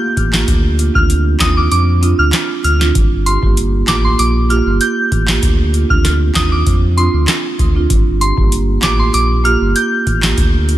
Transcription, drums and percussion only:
0.17 kick medium
0.17 closed hi-hat soft
0.33 snare loud
0.33 clap medium
0.48 kick loud
0.48 closed hi-hat medium
0.79 closed hi-hat medium
0.95 kick medium
1.10 closed hi-hat medium
1.40 kick medium
1.40 snare loud
1.40 clap medium
1.40 closed hi-hat medium
1.72 closed hi-hat medium
2.03 closed hi-hat medium
2.33 snare loud
2.33 clap medium
2.33 closed hi-hat medium
2.64 closed hi-hat soft
2.81 snare medium
2.95 kick loud
2.95 closed hi-hat medium
3.26 closed hi-hat medium
3.43 kick medium
3.57 closed hi-hat medium
3.88 kick medium
3.88 snare loud
3.88 clap medium
3.88 closed hi-hat medium
4.19 closed hi-hat medium
4.50 closed hi-hat medium
4.81 closed hi-hat medium
5.12 kick medium
5.12 closed hi-hat soft
5.28 snare loud
5.28 clap medium
5.43 kick loud
5.43 closed hi-hat medium
5.74 closed hi-hat medium
5.90 kick loud
6.05 cross-stick medium
6.05 snare medium
6.05 closed hi-hat medium
6.35 kick medium
6.35 snare loud
6.35 clap medium
6.35 closed hi-hat medium
6.66 kick loud
6.66 closed hi-hat medium
6.98 closed hi-hat medium
7.28 cross-stick medium
7.28 snare loud
7.28 clap medium
7.28 closed hi-hat medium
7.59 kick medium
7.59 closed hi-hat soft
7.90 kick loud
7.90 closed hi-hat medium
8.21 closed hi-hat medium
8.38 kick medium
8.52 closed hi-hat medium
8.82 kick medium
8.82 snare loud
8.82 clap medium
8.82 closed hi-hat medium
9.14 closed hi-hat medium
9.45 closed hi-hat medium
9.76 closed hi-hat medium
10.07 kick medium
10.07 closed hi-hat soft
10.23 snare loud
10.23 clap medium
10.38 kick loud
10.38 closed hi-hat medium
10.69 closed hi-hat medium

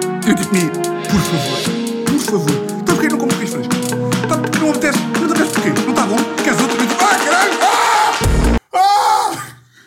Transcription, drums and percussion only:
0.02 closed hi-hat medium
0.22 closed hi-hat soft
0.43 closed hi-hat medium
0.54 closed hi-hat soft
0.57 closed hi-hat medium
0.60 closed hi-hat medium
0.74 closed hi-hat soft
0.84 closed hi-hat medium
1.05 closed hi-hat soft
1.25 closed hi-hat medium
1.46 closed hi-hat soft
1.66 snare soft
1.66 closed hi-hat medium
1.87 closed hi-hat soft
2.07 snare soft
2.07 closed hi-hat medium
2.18 closed hi-hat soft
2.21 closed hi-hat medium
2.25 cross-stick medium
2.25 closed hi-hat medium
2.48 snare soft
2.48 closed hi-hat medium
2.69 closed hi-hat soft
2.90 snare medium
2.90 closed hi-hat medium
3.00 cross-stick medium
3.10 closed hi-hat medium
3.31 snare medium
3.31 closed hi-hat medium
3.51 closed hi-hat medium
3.72 snare medium
3.72 closed hi-hat medium
3.82 closed hi-hat soft
3.85 closed hi-hat medium
3.89 cross-stick medium
3.89 closed hi-hat medium
4.13 snare medium
4.13 closed hi-hat medium
4.24 cross-stick medium
4.33 closed hi-hat medium
4.44 cross-stick medium
4.54 snare medium
4.54 closed hi-hat medium
4.74 closed hi-hat medium
4.95 snare medium
4.95 closed hi-hat medium
5.16 snare medium
5.16 closed hi-hat medium
5.36 snare medium
5.36 closed hi-hat medium
5.47 closed hi-hat soft
5.50 closed hi-hat medium
5.53 snare medium
5.53 closed hi-hat medium
5.77 snare medium
5.77 closed hi-hat medium
5.98 snare medium
5.98 closed hi-hat medium
6.18 snare medium
6.18 closed hi-hat medium
6.39 snare medium
6.39 closed hi-hat medium
6.59 snare medium
6.59 closed hi-hat medium
6.70 snare medium
6.80 snare medium
6.80 closed hi-hat medium
6.91 snare medium
7.00 snare loud
7.00 closed hi-hat medium
7.11 snare medium
7.11 closed hi-hat soft
7.14 closed hi-hat medium
7.18 snare loud
7.18 closed hi-hat medium
7.32 snare medium
7.42 snare loud
7.42 closed hi-hat medium
7.52 snare medium
7.62 snare loud
7.62 closed hi-hat medium
7.73 snare medium
7.83 snare medium
7.93 snare medium
8.14 snare medium
8.24 kick loud
8.24 closed hi-hat medium
8.24 crash loud
8.44 cross-stick medium
8.44 closed hi-hat medium

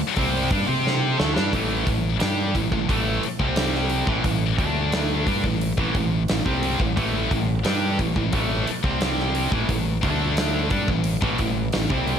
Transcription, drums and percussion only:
0.16 kick medium
0.16 open hi-hat medium
0.51 kick loud
0.51 open hi-hat medium
0.87 snare medium
1.20 snare medium
1.37 snare medium
1.53 kick loud
1.53 open hi-hat medium
1.87 kick medium
1.87 open hi-hat medium
2.20 snare loud
2.20 open hi-hat medium
2.55 kick medium
2.55 open hi-hat medium
2.72 kick medium
2.89 kick medium
2.89 open hi-hat medium
3.23 open hi-hat medium
3.40 kick medium
3.56 snare loud
3.56 open hi-hat medium
3.75 snare soft
3.90 open hi-hat medium
4.07 kick loud
4.24 kick medium
4.24 open hi-hat medium
4.58 kick medium
4.58 open hi-hat medium
4.92 snare loud
4.92 open hi-hat medium
5.27 kick loud
5.27 open hi-hat medium
5.44 kick medium
5.61 open hi-hat medium
5.78 kick loud
5.95 kick medium
5.95 open hi-hat soft
6.28 snare loud
6.28 open hi-hat medium
6.46 kick loud
6.63 open hi-hat medium
6.80 kick medium
6.97 kick loud
6.97 open hi-hat medium
7.31 kick medium
7.31 open hi-hat medium
7.65 snare loud
7.65 open hi-hat medium
7.99 kick medium
7.99 open hi-hat medium
8.16 kick medium
8.33 kick loud
8.33 open hi-hat medium
8.67 open hi-hat medium
8.84 kick loud
9.01 snare loud
9.01 open hi-hat medium
9.19 snare soft
9.35 open hi-hat medium
9.52 kick loud
9.69 kick medium
9.69 open hi-hat medium
10.03 kick loud
10.03 open hi-hat medium
10.37 snare loud
10.37 open hi-hat medium
10.70 kick loud
10.70 open hi-hat medium
10.88 kick medium
11.04 open hi-hat medium
11.22 kick loud
11.38 kick medium
11.38 open hi-hat medium
11.72 snare medium
11.72 open hi-hat medium
11.90 kick loud
12.07 open hi-hat medium

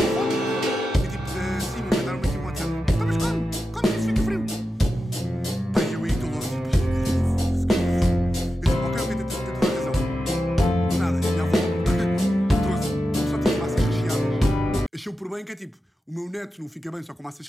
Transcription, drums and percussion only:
0.14 tambourine soft
0.30 ride medium
0.47 tambourine soft
0.62 ride medium
0.62 tambourine soft
0.94 kick loud
0.94 closed hi-hat medium
1.27 closed hi-hat soft
1.60 closed hi-hat medium
1.92 snare loud
1.92 closed hi-hat medium
2.24 kick medium
2.24 closed hi-hat soft
2.56 closed hi-hat medium
2.88 kick loud
2.88 closed hi-hat medium
3.20 closed hi-hat medium
3.52 closed hi-hat medium
3.84 snare loud
3.84 closed hi-hat medium
4.16 kick medium
4.16 closed hi-hat medium
4.48 closed hi-hat medium
4.80 kick medium
4.80 closed hi-hat medium
5.12 closed hi-hat medium
5.44 closed hi-hat soft
5.76 snare loud
5.76 closed hi-hat medium
6.09 kick medium
6.09 closed hi-hat soft
6.41 closed hi-hat medium
6.73 kick medium
6.73 closed hi-hat medium
7.05 closed hi-hat soft
7.38 closed hi-hat soft
7.70 snare loud
7.70 closed hi-hat medium
8.02 kick medium
8.02 closed hi-hat medium
8.34 closed hi-hat medium
8.66 kick medium
8.66 closed hi-hat medium
8.98 closed hi-hat medium
9.30 closed hi-hat soft
9.62 snare loud
9.62 closed hi-hat medium
9.94 kick medium
9.94 closed hi-hat medium
10.26 closed hi-hat medium
10.58 kick loud
10.58 closed hi-hat medium
10.90 closed hi-hat medium
11.22 closed hi-hat soft
11.54 snare loud
11.54 closed hi-hat medium
11.86 kick medium
11.86 closed hi-hat medium
12.18 closed hi-hat soft
12.50 kick loud
12.50 closed hi-hat medium
12.82 closed hi-hat medium
13.14 closed hi-hat medium
13.46 snare loud
13.46 closed hi-hat medium
13.77 kick medium
13.77 closed hi-hat medium
14.09 closed hi-hat medium
14.42 kick medium
14.42 closed hi-hat medium
14.74 closed hi-hat soft

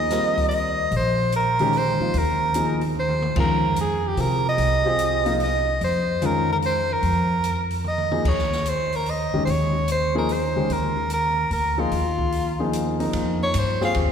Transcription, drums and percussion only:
0.10 snare soft
0.10 closed hi-hat soft
0.38 kick medium
0.38 open hi-hat soft
0.51 open hi-hat soft
0.91 open hi-hat soft
1.32 closed hi-hat soft
1.59 open hi-hat soft
1.73 open hi-hat soft
2.14 open hi-hat soft
2.54 closed hi-hat medium
2.81 open hi-hat soft
2.95 mid tom soft
3.09 mid tom medium
3.22 mid tom medium
3.36 kick medium
3.36 crash medium
3.76 closed hi-hat medium
4.17 open hi-hat soft
4.58 open hi-hat soft
4.99 closed hi-hat medium
5.26 open hi-hat soft
5.40 open hi-hat soft
5.81 open hi-hat soft
6.22 closed hi-hat soft
6.62 open hi-hat soft
7.03 open hi-hat soft
7.44 closed hi-hat soft
7.71 open hi-hat soft
7.84 mid tom soft
7.98 mid tom medium
8.12 mid tom medium
8.25 kick medium
8.25 crash medium
8.39 snare soft
8.52 snare soft
8.66 closed hi-hat soft
8.92 open hi-hat soft
9.06 open hi-hat soft
9.47 open hi-hat soft
9.88 closed hi-hat soft
10.29 open hi-hat soft
10.70 open hi-hat soft
11.10 closed hi-hat soft
11.51 open hi-hat soft
11.91 open hi-hat soft
12.19 kick soft
12.32 open hi-hat soft
12.73 closed hi-hat medium
13.00 open hi-hat soft
13.13 ride medium
13.54 hi-hat pedal medium
13.54 ride medium
13.81 snare soft
13.95 ride medium

